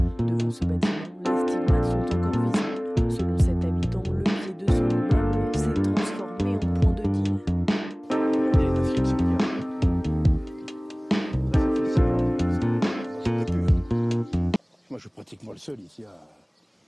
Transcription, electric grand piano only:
Already playing: C4 D4 F4 A4
1.25 C4 D4 F4 A4
1.66 C4 D4 F4 A4
4.68 C4 D4 F4 A4
5.10 A#3 D4 F4 A4
8.10 C4 D#4 G4 A4
8.52 C4 D#4 G4 A4
11.53 C4 D#4 G4 A4
11.95 C4 D4 F4 A4

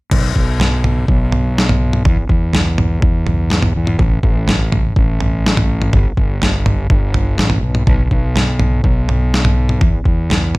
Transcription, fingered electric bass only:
0.12 B1
0.36 B1
1.09 B1
2.05 E2
2.30 E2
3.02 E2
3.76 E2
3.99 A1
4.23 A1
4.97 A1
5.94 G1
6.17 G1
6.91 G1
7.38 A1
7.63 B1
7.87 B1
8.12 B1
8.84 B1
9.82 E2
10.06 E2

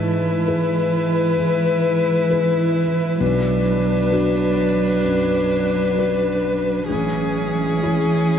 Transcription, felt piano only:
Already playing: G#2
0.47 E4 G#4 B4
1.38 G#3
2.30 E4 G#4 B4
3.20 B1
4.12 D4 F#4 B4
5.06 F#2
5.98 D4 F#4 B4
6.90 A1
7.83 E4 G#4 C#5

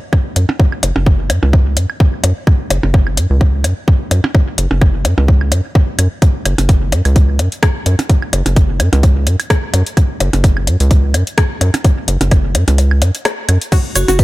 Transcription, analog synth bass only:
0.36 F#2
0.83 F#1
0.96 F#1
1.30 F#2
1.43 C#2
1.77 F#2
2.24 F#2
2.70 F#1
2.83 F#1
3.17 F#2
3.30 C#2
3.64 F#2
4.11 F#2
4.58 F#1
4.71 F#1
5.05 F#2
5.18 C#2
5.52 F#2
5.99 F#2
6.45 F#1
6.58 F#1
6.92 F#2
7.05 C#2
7.39 F#2
7.86 F#2
8.33 F#1
8.46 F#1
8.80 F#2
8.93 C#2
9.27 F#2
9.74 F#2
10.21 F#1
10.33 F#1
10.67 F#2
10.80 C#2
11.14 F#2
11.61 F#2
12.08 F#1
12.21 F#1
12.55 F#2
12.68 C#2
13.02 F#2
13.49 F#2
13.96 F#1
14.08 F#1

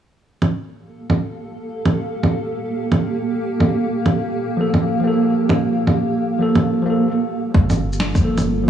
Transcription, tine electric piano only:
4.57 F3 A#3 A4
5.00 F3
5.04 A#3 A4
6.39 F3 A#3 A4
6.82 F3 A#3
6.90 A4
8.21 F3 A#3
8.25 A4
8.64 F3

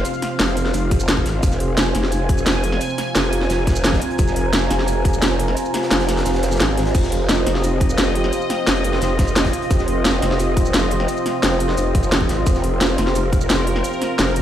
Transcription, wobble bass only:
0.40 F1
0.74 F1
1.26 G#1
1.43 F1
1.78 F1
1.95 F1
3.15 F1
3.50 F1
4.19 F1
4.53 F1
4.71 F1
5.91 F1
6.26 F1
6.60 G#1
6.95 F1
7.29 F1
7.47 F1
8.67 F1
9.02 F1
9.71 F1
10.05 F1
10.22 F1
11.43 F1
11.78 F1
12.29 G#1
12.47 F1
12.81 F1
12.98 F1
14.19 F1

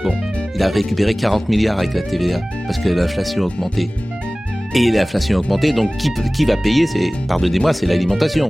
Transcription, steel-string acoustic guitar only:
0.00 C4 F#4
0.10 D3 G3 A#3 D4 G4
0.34 D3 G3 A#3 D4 G4
0.58 D3 A3 C4 F#4 A4
0.82 D3 A3 C4 F#4 A4
0.95 C4 F#4 A4
1.06 D3 G3 A#3 D4 G4
1.30 D3 G3 A#3 D4 G4
1.55 D3 G3 A#3 D4 G4
1.79 D3 G3 A#3 D4 G4
1.95 A#3 D4
2.04 D3 G3 A#3 D4 G4
2.28 D3 G3 A#3 D4 G4
2.51 D3 G3 A#3 D4 G4
2.75 D3 G3 A#3 D4 G4
2.90 A#3 D4 G4
3.01 D3 G3 A#3 D4 G4
3.25 D3 G3 A#3 D4 G4
3.49 D3 G3 A#3 D4 G4
3.72 D3 G3 A#3 D4 G4
3.87 A#3 D4 G4
3.98 D3 G3 A#3 D4 G4
4.21 D3 G3 A#3 D4 G4
4.46 D3 G3 A#3 D4 G4
4.71 D3 G3 A#3 D4 G4
4.84 A#3 D4 G4
4.94 C3 G3 C4 D#4 G4
5.18 C3 G3 C4 D#4 G4
5.43 C3 G3 C4 D#4 G4
5.67 C3 G3 C4 D#4 G4
5.80 C4 D#4 G4
5.93 D3 G3 A#3 D4 G4
6.16 D3 G3 A#3 D4 G4
6.40 D3 G3 A#3 D4 G4
6.64 D3 G3 A#3 D4 G4
6.78 A#3 D4 G4
6.89 D3 G3 A#3 D4 G4
7.13 D3 G3 A#3 D4 G4
7.38 D3 G3 A#3 D4 G4
7.60 D3 G3 A#3 D4 G4
7.74 A#3 D4 G4
7.85 D3 G3 A#3 D4 G4
8.08 D3 G3 A#3 D4 G4
8.32 D3 G3 A#3 D4 G4

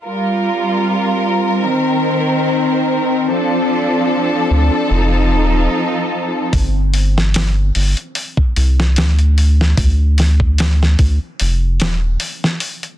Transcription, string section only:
0.05 G3 F4 A#4
1.65 D#3 C4
3.28 F3 D4 A4
4.89 F3 D#4

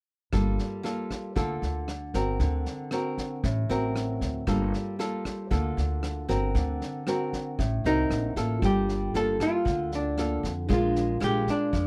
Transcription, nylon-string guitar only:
0.33 G3 A#3 F4 A4
0.83 A#3 F4 A4
1.36 D3 A#3 F4 A4
2.14 C4 F#4 A#4
2.41 D3
2.92 C4 F#4 A#4
3.44 A2
3.69 C4 F#4 A#4
4.47 G3 A#3 F4 A4
4.99 A#3 F4 A4
5.51 D3 A#3 F4 A4
6.29 C4 F#4 A#4
6.55 D3
7.07 C4 F#4 A#4
7.59 A2
7.85 C4 F#4 A#4
8.36 A#3 F4 A4
8.63 G3
9.15 A#3 F4 A4
9.40 A#3 F4 A4
9.65 D3
10.18 A#3 F4 A4
10.69 A#2 G#3 D4 F4
11.20 G#3 D4 F4
11.73 F3

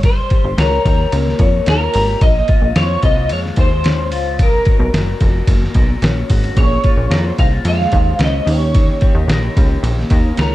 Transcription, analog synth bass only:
Already playing: G1
0.44 G1
0.58 C#2
0.85 D#2
1.13 C#2
1.39 F2
1.67 D#2
1.95 G#1
2.21 A#1
2.62 A#1
2.76 F2
3.03 C2
3.31 F2
3.57 D#2
4.12 C#2
4.39 B1
4.79 B1
4.93 F#1
5.21 F1
5.48 F#1
5.75 B1
6.02 A#1
6.30 G#1
6.57 A#1
6.97 A#1
7.10 F2
7.39 C2
7.65 F2
7.93 D#2
8.19 C#2
8.47 D#2
9.15 D#2
9.27 A#1
9.57 C#2
9.83 A#1
10.11 D#2
10.38 C#2

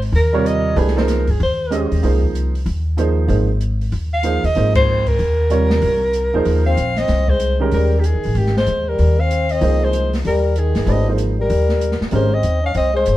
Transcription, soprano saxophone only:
0.15 A#4
0.46 D#5
0.78 G#4
0.97 A#4
1.30 G#4
1.43 C5
4.14 F5
4.45 D#5
4.75 C5
5.08 A#4
6.66 F5
6.98 D#5
7.30 C5
7.73 A#4
7.99 G4
8.05 G#4
8.38 G4
8.57 C5
8.88 A#4
9.20 F5
9.51 D#5
9.84 C5
10.27 A#4
10.58 G#4
10.91 D#5
11.41 A#4
12.15 C5
12.34 D#5
12.65 F5
12.77 D#5
12.96 C5

